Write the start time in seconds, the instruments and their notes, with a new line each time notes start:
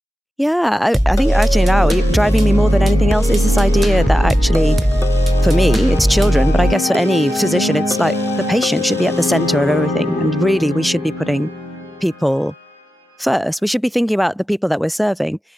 0.94 808-style bass D#1, analog synth pad D#3 A#3 C#4 F4 G#4, kick, closed hi-hat
1.17 kalimba C#5
1.42 closed hi-hat
1.66 closed hi-hat
1.90 kalimba C5, snare, closed hi-hat
2.15 808-style bass G1, kick
2.38 closed hi-hat
2.86 analog synth pad D#4, closed hi-hat
3.10 808-style bass D#1, kalimba A#4
3.34 closed hi-hat
3.58 closed hi-hat
3.82 snare, closed hi-hat
4.07 808-style bass D#1, kick
4.30 808-style bass D#1, kick, closed hi-hat
4.55 kalimba D#5
4.78 808-style bass F1, analog synth pad F3 C4 D#4 G5, kick, closed hi-hat
5.02 kalimba C5
5.26 closed hi-hat
5.50 closed hi-hat
5.74 kalimba A#4, snare, closed hi-hat
5.99 808-style bass F1, kick
6.22 closed hi-hat
6.46 808-style bass D#1
6.58 808-style bass F1
6.70 analog synth pad G#3
6.94 kalimba G#4
7.91 kalimba C5
8.62 analog synth pad F3 C4 D#4 G4 G#4, kalimba C5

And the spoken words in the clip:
Yeah, I, I think actually now driving me more than anything else is this idea that actually for me, it's children, but I guess for any physician, it's like the patient should be at the center of everything. And really, we should be putting people first. We should be thinking about the people that we're serving.